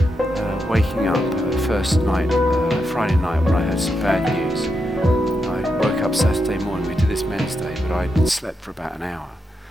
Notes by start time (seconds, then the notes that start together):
Already playing: G#1 C3 G#3 B3 D#4 F#4 B4
0.19 C4 C5
0.36 shaker
0.60 shaker
0.74 G#1, kick, closed hi-hat, shaker
0.97 C#4 C#5
1.14 F#3 C4 D#4 C5, finger snap, snare, shaker
1.38 shaker
1.52 C2, closed hi-hat, shaker
1.91 C#2 E3 F#3 B3 D#4, kick, shaker
2.14 shaker
2.29 B3 B4, closed hi-hat, shaker
2.53 shaker
2.71 finger snap, snare, shaker
2.91 shaker
3.09 kick, closed hi-hat, shaker
3.32 D#2
3.46 B1 C#3 E3 A3 C#4 E4 C#5, kick, shaker
3.71 shaker
3.87 A1, closed hi-hat, shaker
4.08 E4 E5
4.24 F#4 F#5, finger snap, snare, shaker
4.50 shaker
4.64 D#1, closed hi-hat, shaker
4.97 C#5
5.02 E1 E3 F#3 G#3 B3 D#4 F#4 B4, kick, shaker
5.26 shaker
5.43 closed hi-hat, shaker
5.64 D#4 D#5, shaker
5.79 C#4 C#5, finger snap, shaker
5.83 snare
6.03 shaker
6.19 G#1 C3 F#3 C4 D#4 C5, kick, closed hi-hat, shaker
6.59 shaker
6.84 shaker
6.98 G#1, kick, closed hi-hat, shaker
7.39 finger snap, snare, shaker
7.62 shaker
7.76 C2, closed hi-hat, shaker
8.15 C#2 E3 F#3 B3 D#4, kick, shaker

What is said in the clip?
uh, waking up uh, first night, uh, Friday night, when I heard some bad news. I woke up Saturday morning. We did this men's day, but I slept for about an hour.